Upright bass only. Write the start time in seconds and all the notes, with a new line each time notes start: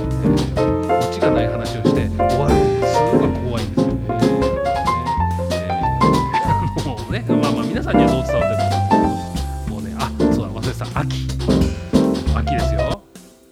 0.04 C2
0.56 C3
0.68 F2
1.32 A#1
1.97 F1
2.61 A#1
3.25 F1
3.76 muted upright bass stroke
3.89 A#1
4.40 muted upright bass stroke
4.53 C#2
4.85 E2
5.17 F2
5.81 C2
6.32 muted upright bass stroke
6.45 G1
6.97 muted upright bass stroke
7.10 A#1
7.62 muted upright bass stroke
7.75 C2
8.39 G2
8.91 muted upright bass stroke
9.03 F2
9.35 C#2
9.67 D2
10.31 G1
10.64 A#1
10.96 C2
11.60 F2
11.93 D#2
12.26 D2
12.58 C2
12.90 A1